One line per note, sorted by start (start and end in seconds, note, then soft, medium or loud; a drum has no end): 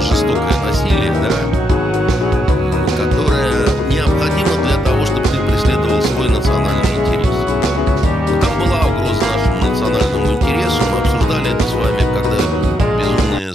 0.00 0.13 F3 medium
0.00 0.12 F4 medium
0.00 1.66 A#4 medium
0.00 0.87 G#5 medium
0.00 snare soft
0.10 0.45 D#2 loud
0.10 0.70 D#3 medium
0.10 0.37 G#3 medium
0.10 0.26 A#3 medium
0.10 0.26 C#4 medium
0.10 0.34 C#4 medium
0.10 0.26 D#4 medium
0.10 0.27 G#4 medium
0.10 0.35 G#4 loud
0.10 1.68 D#5 medium
0.10 1.68 C#6 medium
0.10 kick loud
0.10 closed hi-hat medium
0.34 0.50 A#3 medium
0.34 0.76 A#3 loud
0.34 0.50 C#4 medium
0.34 0.87 C#4 medium
0.34 0.50 D#4 medium
0.34 0.51 F#4 medium
0.34 0.91 A#4 medium
0.34 closed hi-hat medium
0.50 0.84 C#2 medium
0.50 kick medium
0.50 snare loud
0.50 closed hi-hat medium
0.61 0.81 A#3 medium
0.61 0.81 C#4 medium
0.61 0.82 D#4 medium
0.61 0.82 G#4 medium
0.74 0.89 G#3 medium
0.74 kick medium
0.74 closed hi-hat medium
0.89 1.24 D#2 medium
0.89 1.49 D#3 medium
0.89 1.15 G3 medium
0.89 1.05 A#3 medium
0.89 1.65 A#3 medium
0.89 1.05 C#4 medium
0.89 1.66 C#4 medium
0.89 1.06 D#4 medium
0.89 1.27 G4 medium
0.89 1.06 G4 medium
0.89 1.69 G5 medium
0.89 kick loud
0.89 closed hi-hat medium
1.13 1.29 E3 medium
1.13 1.29 A#3 medium
1.13 1.29 C#4 medium
1.13 1.29 D#4 medium
1.13 1.30 A#4 medium
1.13 closed hi-hat medium
1.30 1.71 A#1 medium
1.30 1.54 D#3 medium
1.30 1.53 D#4 medium
1.30 snare loud
1.30 closed hi-hat medium
1.40 1.60 A#3 medium
1.40 1.61 C#4 medium
1.40 1.61 D#4 medium
1.40 1.61 A#4 medium
1.53 2.87 F#3 loud
1.53 2.60 B3 medium
1.53 2.60 D#4 medium
1.53 2.64 F#4 loud
1.53 kick medium
1.53 closed hi-hat medium
1.69 2.09 G#1 loud
1.69 2.28 G#2 medium
1.69 1.84 B3 medium
1.69 1.84 D#4 medium
1.69 1.85 F#4 medium
1.69 1.85 G#4 medium
1.69 4.05 B4 medium
1.69 4.05 F#5 medium
1.69 3.26 G#5 medium
1.69 6.41 D#6 medium
1.69 kick medium
1.69 closed hi-hat medium
1.92 2.08 B3 medium
1.92 2.08 D#4 medium
1.92 2.09 F#4 medium
1.92 2.09 A#4 medium
1.92 closed hi-hat medium
2.09 2.29 A#1 medium
2.09 kick medium
2.09 snare loud
2.09 closed hi-hat medium
2.20 2.39 B3 medium
2.20 2.40 D#4 medium
2.20 2.40 F#4 medium
2.20 2.40 G#4 medium
2.32 2.46 B1 medium
2.32 kick medium
2.32 closed hi-hat medium
2.48 2.82 C#2 medium
2.48 2.63 B3 medium
2.48 2.63 D#4 medium
2.48 2.64 F#4 medium
2.48 2.64 B4 medium
2.48 kick loud
2.48 closed hi-hat medium
2.71 2.87 B3 medium
2.71 2.88 D#4 medium
2.71 2.88 F#4 medium
2.71 2.88 A#4 medium
2.71 closed hi-hat medium
2.87 3.08 D#2 medium
2.87 3.10 F#3 medium
2.87 3.25 B3 medium
2.87 3.25 D#4 medium
2.87 3.25 F#4 medium
2.87 snare loud
2.87 closed hi-hat medium
2.99 3.19 B3 medium
2.99 3.19 D#4 medium
2.99 3.20 F#4 medium
2.99 3.20 B4 medium
3.11 3.25 A#1 medium
3.11 3.30 F#3 medium
3.11 kick medium
3.11 snare soft
3.11 closed hi-hat medium
3.27 3.61 B1 medium
3.27 3.87 B2 medium
3.27 3.82 G#3 loud
3.27 3.43 B3 medium
3.27 3.43 D#4 medium
3.27 4.03 D#4 medium
3.27 3.43 F#4 medium
3.27 4.07 G#4 medium
3.27 3.43 A#4 medium
3.27 4.07 A#5 medium
3.27 kick loud
3.27 closed hi-hat medium
3.27 tambourine medium
3.50 3.66 B3 medium
3.50 3.66 D#4 medium
3.50 3.67 F#4 medium
3.50 3.67 B4 medium
3.50 closed hi-hat medium
3.50 tambourine medium
3.67 4.01 C#2 medium
3.67 kick medium
3.67 snare loud
3.67 clap medium
3.67 closed hi-hat medium
3.67 tambourine medium
3.78 3.98 B3 medium
3.78 3.98 D#4 medium
3.78 3.98 F#4 medium
3.78 3.99 A#4 medium
3.91 kick medium
3.91 closed hi-hat medium
3.91 tambourine soft
4.06 4.40 D#2 medium
4.06 4.66 D#3 medium
4.06 4.82 G3 medium
4.06 4.83 A#3 medium
4.06 4.21 C#4 medium
4.06 4.83 C#4 medium
4.06 4.22 D#4 medium
4.06 4.22 G4 medium
4.06 4.83 G4 loud
4.06 4.85 A#4 medium
4.06 4.22 A#4 medium
4.06 4.86 G5 medium
4.06 4.86 C#6 medium
4.06 kick loud
4.06 closed hi-hat medium
4.06 tambourine medium
4.29 4.45 C#4 medium
4.29 4.46 D#4 medium
4.29 4.46 G4 medium
4.29 4.46 A#4 medium
4.29 closed hi-hat medium
4.29 tambourine medium
4.46 4.66 E2 medium
4.46 snare loud
4.46 clap medium
4.46 closed hi-hat medium
4.46 tambourine medium
4.57 4.77 C#4 medium
4.57 4.77 D#4 medium
4.57 4.78 G4 medium
4.57 4.78 A#4 medium
4.69 4.84 G1 medium
4.69 kick medium
4.69 closed hi-hat medium
4.69 tambourine soft
4.85 5.20 G#1 medium
4.85 5.45 G#2 medium
4.85 5.28 F#3 medium
4.85 5.01 C4 medium
4.85 5.25 C4 medium
4.85 5.01 D#4 medium
4.85 5.25 D#4 medium
4.85 5.02 F#4 medium
4.85 5.26 F#4 medium
4.85 6.43 G#4 medium
4.85 5.02 G#4 medium
4.85 6.43 F#5 medium
4.85 6.43 C6 medium
4.85 kick loud
4.85 closed hi-hat medium
4.85 tambourine medium
5.08 5.25 C4 medium
5.08 5.25 D#4 medium
5.08 5.25 F#4 medium
5.08 5.26 G#4 medium
5.08 closed hi-hat medium
5.08 tambourine medium
5.25 5.59 F#1 medium
5.25 6.07 G#3 medium
5.25 6.01 C4 medium
5.25 6.01 D#4 medium
5.25 6.05 G#4 medium
5.25 kick medium
5.25 snare loud
5.25 clap medium
5.25 closed hi-hat medium
5.25 tambourine medium
5.36 5.56 C4 medium
5.36 5.56 D#4 medium
5.36 5.57 F#4 medium
5.36 5.57 G#4 medium
5.49 kick medium
5.49 closed hi-hat medium
5.49 tambourine medium
5.64 5.99 D#2 medium
5.64 5.80 C4 medium
5.64 5.80 D#4 medium
5.64 5.81 F#4 medium
5.64 5.81 G#4 medium
5.64 kick loud
5.64 closed hi-hat medium
5.64 tambourine medium
5.88 6.04 C4 medium
5.88 6.04 D#4 medium
5.88 6.04 F#4 medium
5.88 6.05 G#4 medium
5.88 closed hi-hat medium
5.88 tambourine soft
6.05 6.25 C2 medium
6.05 6.28 F#3 medium
6.05 6.42 C4 medium
6.05 6.42 D#4 medium
6.05 6.45 F#4 medium
6.05 snare loud
6.05 clap medium
6.05 closed hi-hat medium
6.05 tambourine medium
6.15 6.35 C4 medium
6.15 6.36 D#4 medium
6.15 6.36 F#4 medium
6.15 6.36 A#4 medium
6.28 6.42 C2 medium
6.28 6.47 F#3 medium
6.28 kick medium
6.28 closed hi-hat medium
6.28 tambourine soft
6.43 6.79 C#2 medium
6.43 7.04 C#3 medium
6.43 7.26 G#3 medium
6.43 6.59 B3 medium
6.43 7.21 B3 medium
6.43 6.60 C#4 medium
6.43 6.60 E4 medium
6.43 7.21 E4 medium
6.43 8.02 G#4 medium
6.43 6.60 G#4 medium
6.43 6.96 G#4 loud
6.43 8.02 E5 medium
6.43 8.02 B5 medium
6.43 8.80 C#6 medium
6.43 kick loud
6.43 closed hi-hat medium
6.43 tambourine medium
6.67 6.83 B3 medium
6.67 6.84 C#4 medium
6.67 6.84 E4 medium
6.67 6.84 B4 medium
6.67 closed hi-hat medium
6.67 tambourine medium
6.84 7.18 B1 medium
6.84 kick medium
6.84 snare loud
6.84 clap medium
6.84 closed hi-hat medium
6.84 tambourine medium
6.95 7.15 B3 medium
6.95 7.15 C#4 medium
6.95 7.16 E4 medium
6.95 7.16 G#4 medium
7.08 kick medium
7.08 closed hi-hat medium
7.08 tambourine soft
7.23 7.44 A#1 medium
7.23 7.97 F#3 loud
7.23 7.39 B3 medium
7.23 8.00 B3 medium
7.23 7.39 C#4 medium
7.23 7.39 E4 medium
7.23 8.00 F#4 loud
7.23 7.40 G#4 medium
7.23 kick loud
7.23 closed hi-hat medium
7.23 tambourine medium
7.46 7.61 B1 medium
7.46 7.63 B3 medium
7.46 7.63 C#4 medium
7.46 7.63 E4 medium
7.46 7.64 G#4 medium
7.46 closed hi-hat medium
7.46 tambourine medium
7.63 7.83 C#2 medium
7.63 snare loud
7.63 clap medium
7.63 closed hi-hat medium
7.63 tambourine medium
7.75 7.95 B3 medium
7.75 7.95 C#4 medium
7.75 7.95 E4 medium
7.75 7.95 G#4 medium
7.86 8.01 C#2 medium
7.86 kick medium
7.86 closed hi-hat medium
7.86 tambourine soft
7.96 8.05 F#3 medium
7.96 snare soft
8.03 8.37 D#2 loud
8.03 8.62 D#3 medium
8.03 8.45 G3 medium
8.03 8.18 A#3 medium
8.03 8.79 A#3 medium
8.03 8.18 C#4 medium
8.03 8.43 C#4 medium
8.03 8.19 D#4 medium
8.03 8.82 G4 medium
8.03 8.19 G4 medium
8.03 8.43 G4 medium
8.03 8.82 D#5 medium
8.03 9.60 A#5 medium
8.03 kick loud
8.03 closed hi-hat medium
8.03 tambourine medium
8.26 8.42 A#3 medium
8.26 8.42 C#4 medium
8.26 8.43 D#4 medium
8.26 8.43 G4 medium
8.26 closed hi-hat medium
8.26 tambourine medium
8.42 8.76 G1 medium
8.42 8.98 A#3 medium
8.42 8.80 C#4 medium
8.42 8.81 G4 medium
8.42 8.82 A#4 loud
8.42 kick medium
8.42 snare loud
8.42 clap medium
8.42 closed hi-hat medium
8.42 tambourine medium
8.54 8.74 A#3 medium
8.54 8.74 C#4 medium
8.54 8.74 D#4 medium
8.54 8.74 G4 medium
8.66 kick medium
8.66 closed hi-hat medium
8.66 tambourine medium
8.82 9.16 F#1 medium
8.82 8.97 A#3 medium
8.82 9.22 C#4 medium
8.82 8.98 D#4 medium
8.82 9.22 E4 medium
8.82 8.98 E4 medium
8.82 12.75 G#4 medium
8.82 8.98 G#4 medium
8.82 9.20 A#4 medium
8.82 9.61 E5 medium
8.82 12.75 D#6 medium
8.82 kick loud
8.82 closed hi-hat medium
8.82 tambourine medium
9.05 9.21 A#3 medium
9.05 9.21 D#4 medium
9.05 9.22 E4 medium
9.05 9.22 G#4 medium
9.05 closed hi-hat medium
9.05 tambourine soft
9.21 9.42 G#1 medium
9.21 9.63 A#3 medium
9.21 9.60 C#4 medium
9.21 9.60 E4 medium
9.21 9.60 A#4 loud
9.21 snare loud
9.21 clap medium
9.21 closed hi-hat medium
9.21 tambourine medium
9.33 9.53 A#3 medium
9.33 9.53 D#4 medium
9.33 9.54 E4 medium
9.33 9.54 A#4 medium
9.45 9.59 A#1 medium
9.45 kick medium
9.45 closed hi-hat medium
9.45 tambourine soft
9.61 9.96 B1 loud
9.61 10.21 B2 medium
9.61 9.77 B3 medium
9.61 10.44 B3 loud
9.61 9.77 D#4 medium
9.61 10.25 D#4 medium
9.61 9.77 F#4 medium
9.61 10.25 G#4 medium
9.61 9.78 G#4 medium
9.61 10.25 B4 loud
9.61 11.19 F#5 medium
9.61 kick medium
9.61 closed hi-hat medium
9.61 tambourine medium
9.85 10.01 B3 medium
9.85 10.01 D#4 medium
9.85 10.01 F#4 medium
9.85 10.02 B4 medium
9.85 closed hi-hat medium
9.85 tambourine medium
10.01 10.35 C#2 medium
10.01 kick medium
10.01 snare loud
10.01 clap medium
10.01 closed hi-hat medium
10.01 tambourine medium
10.13 10.32 B3 medium
10.13 10.33 D#4 medium
10.13 10.33 F#4 medium
10.13 10.33 G#4 medium
10.25 kick medium
10.25 closed hi-hat medium
10.25 tambourine medium
10.41 10.75 D#2 medium
10.41 11.23 A#3 loud
10.41 10.56 B3 medium
10.41 10.57 D#4 medium
10.41 11.17 D#4 medium
10.41 10.57 F#4 medium
10.41 11.17 F#4 medium
10.41 10.57 G#4 medium
10.41 11.21 A#4 loud
10.41 kick loud
10.41 closed hi-hat medium
10.41 tambourine medium
10.64 10.80 B3 medium
10.64 10.81 D#4 medium
10.64 10.81 F#4 medium
10.64 10.81 G#4 medium
10.64 closed hi-hat medium
10.64 tambourine medium
10.80 11.01 B1 medium
10.80 snare loud
10.80 clap medium
10.80 closed hi-hat medium
10.80 tambourine medium
10.92 11.12 B3 medium
10.92 11.12 D#4 medium
10.92 11.12 F#4 medium
10.92 11.13 B4 medium
11.04 11.19 C#2 medium
11.04 kick medium
11.04 closed hi-hat medium
11.04 tambourine medium
11.20 11.55 B1 loud
11.20 11.80 B2 medium
11.20 11.62 G#3 loud
11.20 11.35 B3 medium
11.20 11.36 D#4 medium
11.20 11.61 D#4 medium
11.20 11.36 F#4 medium
11.20 11.36 G#4 medium
11.20 11.45 G#4 loud
11.20 12.78 F#5 medium
11.20 kick loud
11.20 closed hi-hat medium
11.20 tambourine medium
11.44 11.60 B3 medium
11.44 11.60 D#4 medium
11.44 11.60 F#4 medium
11.44 11.61 A#4 medium
11.44 11.61 B4 medium
11.44 closed hi-hat medium
11.44 tambourine medium
11.60 11.94 A#1 medium
11.60 12.40 B3 loud
11.60 12.37 D#4 medium
11.60 12.37 F#4 medium
11.60 12.16 B4 loud
11.60 kick medium
11.60 snare loud
11.60 clap medium
11.60 closed hi-hat medium
11.60 tambourine medium
11.71 11.91 B3 medium
11.71 11.91 D#4 medium
11.71 11.92 F#4 medium
11.71 11.92 G#4 medium
11.84 kick medium
11.84 closed hi-hat medium
11.84 tambourine medium
11.99 12.34 B1 medium
11.99 12.15 B3 medium
11.99 12.15 D#4 medium
11.99 12.16 F#4 medium
11.99 12.16 A#4 medium
11.99 kick loud
11.99 closed hi-hat medium
11.99 tambourine medium
12.23 12.39 B3 medium
12.23 12.39 D#4 medium
12.23 12.40 F#4 medium
12.23 12.40 A#4 medium
12.23 closed hi-hat medium
12.23 tambourine soft
12.39 12.73 D#2 medium
12.39 12.77 F#3 medium
12.39 12.77 D#4 medium
12.39 12.78 F#4 medium
12.39 snare loud
12.39 clap medium
12.39 closed hi-hat medium
12.39 tambourine medium
12.51 12.70 B3 medium
12.51 12.71 D#4 medium
12.51 12.71 F#4 medium
12.51 12.71 B4 medium
12.63 kick medium
12.63 closed hi-hat medium
12.63 tambourine medium
12.78 13.13 A#1 loud
12.78 13.39 A#2 medium
12.78 13.39 G#3 loud
12.78 12.94 A#3 medium
12.78 12.95 D4 medium
12.78 13.39 D4 medium
12.78 12.95 F4 medium
12.78 13.39 F4 medium
12.78 13.39 G#4 medium
12.78 13.39 G#4 loud
12.78 12.95 G#4 medium
12.78 13.39 F5 medium
12.78 13.39 A#5 medium
12.78 13.39 D6 medium
12.78 kick loud
12.78 closed hi-hat medium
12.78 tambourine medium
13.02 13.18 A#3 medium
13.02 13.18 D4 medium
13.02 13.19 F4 medium
13.02 13.19 G4 medium
13.02 closed hi-hat medium
13.02 tambourine medium
13.19 13.39 C2 medium
13.19 kick medium
13.19 snare loud
13.19 clap medium
13.19 closed hi-hat medium
13.19 tambourine medium
13.30 13.39 A#3 medium
13.30 13.39 D4 medium
13.30 13.39 F4 medium
13.30 13.39 G4 medium